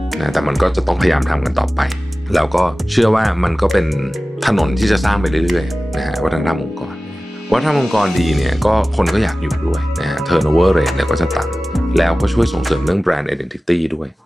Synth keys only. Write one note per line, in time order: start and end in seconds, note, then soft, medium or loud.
0.00 0.96 F#3 medium
0.00 0.96 B3 medium
0.00 0.97 C#4 medium
0.00 0.98 D#4 medium
0.00 0.98 A#4 medium
0.98 4.54 E3 medium
0.98 4.54 B3 medium
0.98 4.55 C#4 medium
1.02 3.66 D#4 medium
1.02 1.09 G4 medium
1.10 3.70 G#4 medium
3.70 3.91 A#4 medium
3.70 3.91 C#5 medium
3.92 4.13 G#4 medium
3.92 4.13 B4 medium
4.15 4.36 F#4 medium
4.15 4.36 A#4 medium
4.37 4.80 E4 medium
4.37 4.79 G#4 medium
4.56 6.33 F#3 medium
4.56 6.34 B3 medium
4.56 6.35 C#4 medium
4.60 6.35 D#4 medium
4.60 5.48 A#4 medium
5.71 5.93 B4 medium
5.71 5.92 D#5 medium
5.94 6.15 D#5 medium
5.94 6.15 F#5 medium
6.16 6.59 B4 medium
6.16 6.58 D#5 medium
6.36 8.12 F#3 medium
6.36 8.13 A#3 medium
6.36 8.14 C#4 medium
6.40 8.14 D#4 medium
6.40 8.15 G#4 medium
8.15 11.70 E3 medium
8.15 11.71 B3 medium
8.15 11.71 C#4 medium
8.19 10.83 D#4 medium
8.19 8.25 F#4 medium
8.27 10.85 G#4 medium
10.86 11.07 E4 medium
10.86 11.07 G#4 medium
11.08 11.30 G#4 medium
11.08 11.30 B4 medium
11.31 11.52 F#4 medium
11.31 11.52 A#4 medium
11.53 11.96 E4 medium
11.53 11.96 G#4 medium
11.73 12.91 F#3 medium
11.73 12.91 B3 medium
11.73 12.91 C#4 medium
11.77 12.91 D#4 medium
11.77 12.91 A#4 medium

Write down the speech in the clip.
นะแต่มันก็จะต้องพยายามทำกันต่อไปแล้วก็เชื่อว่ามันก็เป็น ถนนที่จะสร้างไปเรื่อยๆนะฮะวัฒนธรรมองค์กรเนี่ยวัฒนธรรมองค์กรดีเนี่ยก็คนก็อยากอยู่ด้วยนะฮะ turnover rate เลยก็จะต่ำ แล้วก็ช่วยส่งเสริมเรื่อง brand identity ด้วย